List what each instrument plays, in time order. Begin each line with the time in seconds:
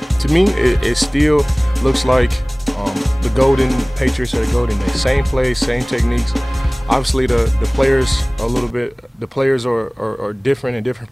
0.01 snare
0.10 808-style bass A#1, string section C#4 F4 G#4 C5, kick, closed hi-hat
0.28 snare, closed hi-hat
0.39 string section C#4 F4 G#4 C5
0.46 snare, closed hi-hat
0.65 808-style bass F1, closed hi-hat
0.75 kick
0.83 closed hi-hat
1.02 snare, closed hi-hat
1.20 kick, closed hi-hat
1.38 808-style bass F1, string section C#4 F4 G#4 C5, snare, closed hi-hat
1.48 kick, closed hi-hat
1.57 808-style bass A#1, string section C#4 F4 G#4 C5, kick, closed hi-hat
1.75 snare, closed hi-hat
1.85 string section C#4 F4 G#4 C5, snare
1.94 snare, closed hi-hat
2.12 808-style bass F1, closed hi-hat
2.22 kick
2.30 kick, closed hi-hat
2.49 closed hi-hat
2.59 closed hi-hat
2.66 snare, closed hi-hat
2.77 snare
2.86 string section C#4 F4 G#4 C5, snare, closed hi-hat
2.95 snare, closed hi-hat
3.00 snare, closed hi-hat
3.05 808-style bass A#1, string section C#4 F4 G#4 C5, kick, closed hi-hat
3.22 snare, closed hi-hat
3.33 string section C#4 F4 G#4 C5
3.41 snare, closed hi-hat
3.58 808-style bass F1, snare, closed hi-hat
3.70 snare, closed hi-hat
3.78 snare, closed hi-hat
3.96 808-style bass C#2, closed hi-hat
4.07 snare, closed hi-hat
4.15 808-style bass F1
4.25 closed hi-hat
4.33 808-style bass A#1, string section C#4 F4 G#4 C5, snare, closed hi-hat
4.43 snare, closed hi-hat
4.47 snare, closed hi-hat
4.51 808-style bass A#1, string section C#4 F4 G#4 C5, kick, closed hi-hat
4.70 snare, closed hi-hat
4.79 string section C#4 F4 G#4 C5, snare
4.87 snare, closed hi-hat
5.07 808-style bass F1, closed hi-hat
5.17 kick
5.25 kick, closed hi-hat
5.44 closed hi-hat
5.54 closed hi-hat
5.62 snare, closed hi-hat
5.72 snare
5.80 string section C#4 F4 G#4 C5, snare, closed hi-hat
5.91 snare
5.98 808-style bass A#1, string section C#4 F4 G#4 C5, kick, closed hi-hat
6.18 snare, closed hi-hat
6.27 string section C#4 F4 G#4 C5
6.35 snare, closed hi-hat
6.54 808-style bass F1, closed hi-hat
6.64 kick
6.72 closed hi-hat
6.91 snare, closed hi-hat
7.09 kick, closed hi-hat
7.27 808-style bass F1, string section C#4 F4 G#4 C5, snare, closed hi-hat
7.38 kick, closed hi-hat
7.46 808-style bass A#1, string section C#4 F4 G#4 C5, kick, closed hi-hat
7.64 snare, closed hi-hat
7.74 string section C#4 F4 G#4 C5, snare
7.82 snare, closed hi-hat
8.01 808-style bass F1, closed hi-hat
8.12 kick
8.19 kick, closed hi-hat
8.38 closed hi-hat
8.48 closed hi-hat
8.56 snare, closed hi-hat
8.66 snare